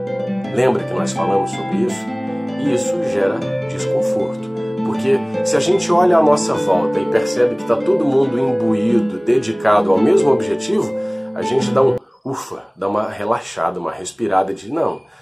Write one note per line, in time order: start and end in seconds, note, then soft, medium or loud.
0.00 0.39 B2 medium
0.00 0.26 G3 soft
0.00 0.43 G4 soft
0.07 0.44 F4 soft
0.07 0.18 C5 medium
0.19 0.43 D5 medium
0.27 0.44 G3 soft
0.44 1.87 C3 medium
0.44 0.78 E5 medium
0.62 1.33 G4 soft
0.79 1.14 E4 soft
0.79 1.14 D5 medium
0.97 1.70 G3 soft
1.16 1.51 E4 soft
1.16 1.51 G5 medium
1.34 1.90 G4 soft
1.52 1.89 E4 soft
1.52 1.88 F5 medium
1.72 1.88 G3 soft
1.89 3.37 A2 medium
1.89 2.43 E5 medium
2.07 2.83 C4 soft
2.27 2.64 E3 soft
2.47 3.20 E4 soft
2.47 2.66 D5 medium
2.65 3.01 E3 soft
2.65 3.02 C5 medium
2.84 3.42 C4 soft
3.02 3.41 E3 soft
3.21 3.41 E4 soft
3.41 4.91 C3 medium
3.41 3.78 D5 medium
3.62 4.37 A4 soft
3.80 4.18 E4 soft
3.80 4.16 C5 medium
3.99 4.76 A3 soft
4.19 4.56 E4 soft
4.19 4.56 F5 medium
4.38 4.96 A4 soft
4.57 4.95 E4 soft
4.57 4.93 E5 medium
4.77 4.96 A3 soft
4.94 6.48 A2 medium
4.94 5.31 D5 medium
5.13 5.92 A3 soft
5.34 5.71 E3 soft
5.34 5.70 C5 medium
5.52 6.31 E4 soft
5.72 6.11 E3 soft
5.72 6.09 F5 medium
5.93 6.53 A3 soft
6.12 6.52 E3 soft
6.12 6.25 G4 medium
6.26 6.51 A4 medium
6.32 6.52 E4 soft
6.53 8.21 D3 medium
6.53 6.93 B4 medium
6.74 7.58 A3 soft
6.94 7.35 D4 soft
6.94 7.14 A4 medium
7.15 8.02 F4 soft
7.15 7.36 C5 medium
7.36 7.80 D4 soft
7.36 7.57 D5 medium
7.59 8.22 A3 soft
7.59 7.80 B4 medium
7.80 8.25 D4 soft
7.80 8.23 C5 medium
8.03 8.25 F4 soft
8.23 9.93 E3 soft
8.23 9.51 B4 medium
8.47 9.29 G#4 soft
8.67 9.10 E4 soft
8.89 9.74 G#3 soft
9.11 9.52 E4 soft
9.30 9.96 G#4 soft
9.54 9.96 E4 soft
9.75 9.95 G#3 soft
9.94 11.56 A2 soft
9.94 11.57 A3 soft
9.94 11.58 E4 soft
9.94 10.18 A4 medium
10.20 10.39 C5 medium
10.40 10.79 D5 medium
10.82 11.40 C5 soft
11.42 11.62 A4 medium
11.58 11.98 B2 medium
11.58 11.98 G#3 soft
11.58 11.98 D4 soft
11.58 11.98 B4 medium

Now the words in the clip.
Lembra que nós falamos sobre isso? E isso gera desconforto. Porque se a gente olha à nossa volta e percebe que está todo mundo imbuído, dedicado ao mesmo objetivo, a gente dá um ufa, dá uma relaxada, uma respirada de não,